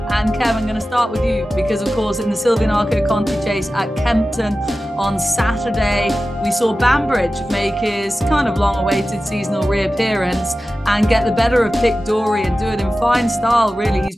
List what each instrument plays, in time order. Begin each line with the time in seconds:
Already playing: clean electric guitar F2 C3 F3 G#3 C4 G#4, grand piano C3 G#3 C4 F4 C5, soft synth lead F5
0.10 upright bass F1, kick, closed hi-hat
0.27 grand piano G#3 C4 F4 G#4, closed hi-hat
0.44 upright bass F1, clean electric guitar F3 G#3 C4 G#4, snare, closed hi-hat
0.62 closed hi-hat
0.79 upright bass F2, clean electric guitar F3 G#3 C4 G#4, soft synth lead C5, closed hi-hat
0.97 grand piano G#3 C4 F4 C5, closed hi-hat
1.15 upright bass F1, clean electric guitar F2 C3 F3 G#3 C4 G#4, soft synth lead C5, kick, closed hi-hat
1.44 soft synth lead D#5
1.50 upright bass F1, grand piano G#3 C4 F4 D5, soft synth lead D5, kick, closed hi-hat
1.68 closed hi-hat
1.85 upright bass G1, clean electric guitar F3 G#3 C4 G#4, soft synth lead C5, snare, closed hi-hat
2.20 upright bass A#1, clean electric guitar F3 G#3 C4 G#4, closed hi-hat
2.39 closed hi-hat
2.56 upright bass C2, grand piano G2 D#3 G3 D4 C5, clean electric guitar C3 D#3 C4 D4 G4, soft synth lead D5, kick, closed hi-hat
2.74 closed hi-hat
2.92 upright bass C2, kick, closed hi-hat
3.08 grand piano D#3 G3 D4 F#4, closed hi-hat
3.17 grand piano G4
3.26 upright bass C2, clean electric guitar D#3 C4 D4 G4, snare, closed hi-hat
3.44 closed hi-hat
3.61 upright bass C3, clean electric guitar C4 D4 G4, closed hi-hat
3.79 grand piano D#3 G3 C4 C5, closed hi-hat
3.97 upright bass C2, clean electric guitar C3 D#3 C4 D4 G4, soft synth lead D#5, kick, closed hi-hat
4.32 upright bass C2, soft synth lead G5, closed hi-hat
4.51 closed hi-hat
4.67 upright bass D2, clean electric guitar D#3 C4 D4 G4, soft synth lead F5, snare, closed hi-hat
5.02 upright bass G1, clean electric guitar C4 D4 G4, soft synth lead F5, closed hi-hat
5.22 closed hi-hat
5.38 upright bass F1, clean electric guitar F2 C3 F3 G#3 C4 G#4, grand piano C3 G#3 C4 F4 C5, kick, closed hi-hat
5.57 closed hi-hat
5.74 upright bass F1, kick, closed hi-hat
5.91 grand piano G#3 C4 F4 C5, closed hi-hat
6.08 upright bass F1, clean electric guitar F3 G#3 C4 G#4, snare, closed hi-hat
6.44 upright bass F2, closed hi-hat
6.62 grand piano G#3 C4 F4 G4, closed hi-hat
6.79 upright bass F1, clean electric guitar F2 C3 F3 G#3 C4 G#4, kick, closed hi-hat
7.14 upright bass F1, grand piano G#3 C4 F4 C5, soft synth lead G5, closed hi-hat
7.33 snare, closed hi-hat
7.49 upright bass G1, clean electric guitar F3 G#3 C4 G#4, soft synth lead F5, snare, closed hi-hat
7.68 closed hi-hat
7.84 upright bass A#1, clean electric guitar F3 G#3 C4 G#4, open hi-hat
8.03 closed hi-hat
8.20 upright bass C2, grand piano G2 D#3 G3 D4 C5, clean electric guitar C3 D#3 C4 D4 G4, soft synth lead F5, kick, closed hi-hat
8.39 closed hi-hat
8.56 upright bass C2, kick, closed hi-hat
8.73 grand piano D#3 G3 C5 D5, closed hi-hat
8.90 upright bass C2, clean electric guitar D#3 C4 D4 G4, snare, closed hi-hat
9.09 closed hi-hat
9.26 upright bass C3, clean electric guitar C4 D4 G4, soft synth lead D#5, closed hi-hat
9.43 grand piano D#3 G3 D4 C5, closed hi-hat
9.61 upright bass C2, clean electric guitar C3 D#3 C4 D4 G4, soft synth lead D5, kick, closed hi-hat
9.97 upright bass C2, soft synth lead G5, closed hi-hat
10.15 closed hi-hat
10.32 upright bass D2, clean electric guitar D#3 C4 D4 G4, soft synth lead F5, snare, closed hi-hat
10.67 upright bass G1, clean electric guitar C4 D4 G4, closed hi-hat
10.86 closed hi-hat
11.02 upright bass F1, clean electric guitar F2 C3 F3 G#3 C4 G#4, grand piano C3 G#3 C4 F4 C5, soft synth lead F5, kick, closed hi-hat
11.21 closed hi-hat
11.38 upright bass F1, kick, closed hi-hat
11.55 grand piano G#3 C4 F4 C5, closed hi-hat
11.73 upright bass F1, clean electric guitar F3 G#3 C4 G#4, snare, closed hi-hat
11.91 closed hi-hat
12.09 upright bass F2, soft synth lead G#5, closed hi-hat
12.25 grand piano G#3 C4 F4 C5, closed hi-hat
12.43 upright bass F1, clean electric guitar F2 C3 F3 G#3 C4 G#4, soft synth lead G5, kick, closed hi-hat
12.79 upright bass F1, grand piano G#3 C4 F4 C5, soft synth lead D#5, kick, closed hi-hat
12.97 closed hi-hat
13.13 upright bass G1, clean electric guitar F3 G#3 C4 G#4, soft synth lead F5, snare, closed hi-hat
13.48 upright bass A#1, clean electric guitar F3 G#3 C4 G#4, closed hi-hat
13.68 closed hi-hat
13.83 upright bass C2, grand piano G2 D#3 G3 D4 C5, clean electric guitar C3 D#3 C4 D4 G4, soft synth lead G5, kick, closed hi-hat
14.03 closed hi-hat